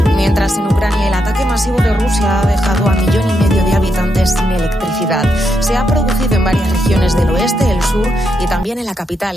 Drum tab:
HH |x-----------x-----------x-----------x-----------x-----------x-----------x---x---x---x-----------|x-----------x-----------x-----------x-----------x-----------x---x---x---x---x---x---o-----------|x-----------x-----------x-----------x-----------x-----------x-----------x---x---x---x-----------|x-----------x-----------x-----------x-----------x-----------x-----------x--x--x--x--o-----------|
CP |------------------------------------------------x-----------------------------------------------|------------------------------------------------x-----x-----------x-----------------------------|------------------------------------------------x-----------------------------------------------|------------------------------------------------x-----x-----------------------------------------|
BD |o-----------o-----------------------o-----------------------------------------------------------|o-----------------------------------o-----------------------o-----------o-----------------o-----|o-----------o-----------------------o-----------------------------------------------------------|o-----------------------------------o-----------------------o-----------o-----------------o-----|

HH |x-----------x-----------x-----------x-----------x-----------x-----------x---x---x---x-----------|
CP |------------------------------------------------x-----------------------------------------------|
BD |o-----------o-----------------------o-----------------------------------------------------------|